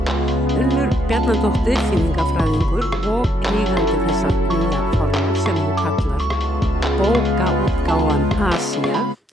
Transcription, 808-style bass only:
0.00 0.88 C#2 loud
0.91 1.52 C#2 loud
1.55 1.96 C#2 loud
1.97 2.38 C#2 loud
2.40 2.60 G#2 loud
2.60 3.21 F#1 loud
3.24 4.26 F#1 loud
4.30 4.90 F#1 loud
4.93 5.95 F#2 loud
5.98 6.59 C#2 loud
6.62 7.64 C#2 loud
7.67 8.28 C#2 loud
8.31 8.51 C#2 loud

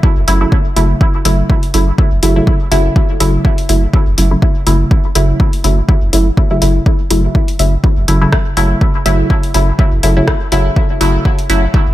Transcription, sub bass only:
0.17 0.24 F#1 medium
0.28 0.46 F#1 medium
0.76 0.94 F#1 medium
1.25 1.43 F#1 loud
1.74 1.92 F#1 loud
2.12 2.20 F#1 medium
2.23 2.41 F#1 medium
2.72 2.89 F#1 medium
3.20 3.38 F#1 loud
3.69 3.87 F#1 loud
4.07 4.15 F#1 medium
4.18 4.36 F#1 medium
4.67 4.85 F#1 medium
5.16 5.33 F#1 loud
5.64 5.82 F#1 loud
6.02 6.10 F#1 medium
6.13 6.31 F#1 medium
6.62 6.80 F#1 medium
7.11 7.28 F#1 loud
7.59 7.77 F#1 loud
7.97 8.05 F#1 medium
8.08 8.26 F#1 medium
8.57 8.75 F#1 medium
9.06 9.24 F#1 loud
9.54 9.72 F#1 loud
9.92 10.00 F#1 medium
10.03 10.21 F#1 medium
10.52 10.70 F#1 medium
11.01 11.19 F#1 loud
11.49 11.67 F#1 medium
11.87 11.94 F#1 medium

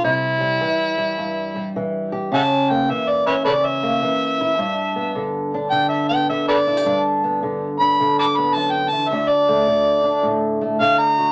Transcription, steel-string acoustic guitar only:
0.04 0.61 C3 medium
0.04 0.40 G3 medium
0.40 0.97 G3 soft
0.61 1.74 E3 medium
0.98 1.55 G3 medium
1.18 2.29 G2 medium
1.56 2.70 G3 medium
1.76 2.30 E3 medium
2.12 2.35 G4 medium
2.32 2.88 C#3 medium
2.32 3.25 C#4 medium
2.70 3.82 A#3 medium
2.89 4.01 E3 medium
3.26 4.56 C#4 medium
3.46 4.02 C#3 medium
3.83 4.56 A#3 medium
4.02 4.56 E3 medium
4.41 4.59 E4 medium
4.58 6.82 G2 medium
4.58 5.54 D4 medium
4.96 6.08 B3 medium
5.15 5.71 D3 medium
5.54 6.86 D4 medium
5.72 6.28 D3 medium
6.11 6.83 B3 medium
6.30 7.42 D3 medium
6.67 6.77 E4 medium
6.77 6.86 G4 medium
6.85 8.55 G2 medium
6.85 7.80 D4 medium
7.24 8.36 B3 medium
7.43 8.00 D3 medium
7.81 9.12 D4 medium
8.00 9.10 D3 medium
8.38 9.10 B3 medium
8.56 8.92 F#2 medium
8.92 9.11 E2 medium
9.11 11.32 D2 medium
9.11 10.03 D4 medium
9.48 10.61 A3 medium
9.67 10.80 D3 medium
10.04 11.32 D4 medium
10.23 10.80 A2 medium
10.61 11.32 A3 medium
10.80 11.32 D3 medium
11.18 11.32 F#4 medium

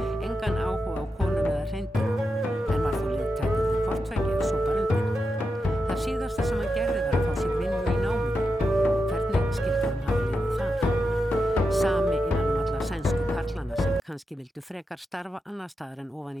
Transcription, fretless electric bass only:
0.00 0.38 A1 medium
0.46 1.12 A1 medium
1.20 1.86 A1 medium
1.94 2.61 A2 medium
2.68 3.34 A1 medium
3.43 4.09 A1 medium
4.16 4.83 A1 medium
4.90 5.57 A2 medium
5.64 6.31 A1 medium
6.38 7.05 A1 medium
7.12 7.79 A1 medium
7.87 8.53 A1 medium
8.60 9.27 A1 medium
9.34 10.01 A1 loud
10.09 10.75 A1 medium
10.83 11.49 A1 loud
11.57 12.23 A1 loud
12.31 12.97 A1 loud
13.04 13.71 A1 medium
13.79 14.00 A1 loud

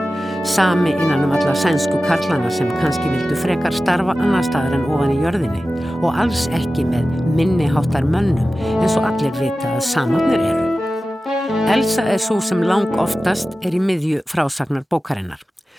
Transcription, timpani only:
2.73 2.79 E2 soft
2.80 2.86 E2 soft
2.88 2.93 E2 soft
2.95 3.01 E2 soft
3.02 3.08 E2 soft
3.10 3.16 E2 soft
3.17 3.23 E2 soft
3.25 3.31 E2 soft
3.32 3.39 E2 soft
3.40 3.45 E2 soft
3.47 3.53 E2 soft
3.54 3.61 E2 soft
3.62 3.68 E2 soft
3.69 3.76 E2 soft
3.77 3.83 E2 soft
3.84 3.91 E2 soft
3.92 3.98 E2 soft
3.99 4.06 E2 soft
4.07 4.13 E2 soft
4.15 4.21 E2 soft
4.22 4.29 E2 medium
4.30 4.36 E2 soft
4.37 4.44 E2 soft
4.45 4.51 E2 soft
4.53 4.60 E2 soft
4.61 4.67 E2 soft
4.68 4.74 E2 medium
4.75 4.82 E2 medium
4.83 4.90 E2 medium
4.91 4.98 E2 soft
4.99 5.06 E2 medium
5.07 5.13 E2 medium
5.15 5.22 E2 soft
5.23 5.30 E2 soft
5.31 5.38 E2 medium
5.39 5.46 E2 medium
5.47 5.54 E2 medium
5.55 5.62 E2 medium
5.63 5.70 E2 medium
5.71 5.78 E2 medium
5.79 5.85 E2 medium
5.87 5.93 E2 medium
5.94 6.01 E2 medium
6.02 6.08 E2 medium
6.09 6.16 E2 medium
6.18 6.24 E2 medium
6.25 6.33 E2 medium
6.34 6.40 E2 medium
6.42 6.48 E2 medium
6.49 6.56 E2 medium
6.57 6.64 E2 medium
6.65 6.72 E2 medium
6.73 6.79 E2 medium
6.80 6.87 E2 medium
6.88 6.95 E2 medium
6.96 7.02 E2 medium
7.04 7.10 E2 medium
7.11 7.18 E2 medium
7.19 7.25 E2 medium
7.27 7.33 E2 medium
7.35 7.41 E2 medium
7.42 7.50 E2 medium
7.51 7.57 E2 medium
7.59 7.65 E2 medium
7.66 7.73 E2 medium
7.74 7.81 E2 medium
7.82 7.88 E2 medium
7.89 7.95 E2 medium
7.97 8.04 E2 medium
8.05 8.12 E2 medium
8.13 8.20 E2 medium
8.21 8.28 E2 medium
8.29 8.36 E2 loud
8.37 8.43 E2 loud
8.44 8.51 E2 loud
8.52 8.59 E2 medium
8.61 9.66 A2 medium

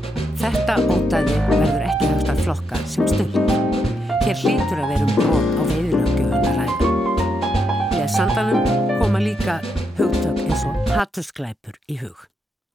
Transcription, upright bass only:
0.00 0.15 A#1 medium
0.16 0.52 D#2 medium
0.53 0.89 C2 medium
0.89 1.25 G1 medium
1.26 1.62 G#1 medium
1.63 1.99 A#1 medium
2.00 2.36 C2 medium
2.37 2.73 F2 medium
2.74 3.10 D#2 medium
3.11 3.47 G2 medium
3.48 3.70 A2 medium
3.71 muted upright bass stroke soft
3.84 4.20 A#2 medium
4.20 4.57 C3 medium
4.58 4.94 F2 medium
4.95 5.31 G#2 medium
5.32 5.68 A#2 medium
5.68 6.05 A#1 medium
6.06 6.42 C2 medium
6.43 6.79 D2 medium
6.80 7.02 D#2 medium
7.03 muted upright bass stroke soft
7.17 7.53 F2 medium
7.54 7.90 G2 medium
7.91 8.27 G#2 medium
8.28 8.64 A#2 medium
8.65 9.01 C3 medium
9.02 9.38 G#2 medium
9.39 9.75 G2 medium
9.76 10.12 F2 medium
10.12 10.35 D2 medium
10.36 muted upright bass stroke soft
10.49 10.61 C2 medium
10.61 10.74 A#1 medium
10.74 10.85 G#1 medium
10.86 11.00 A#1 medium

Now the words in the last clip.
Þetta ódæði verður ekki hægt að flokka sem stöld. Hér hlýtur að verum brot á veiðlögjöfun að ræða. Lesandanum koma líka hugtök eins og hattusklæpur í hug.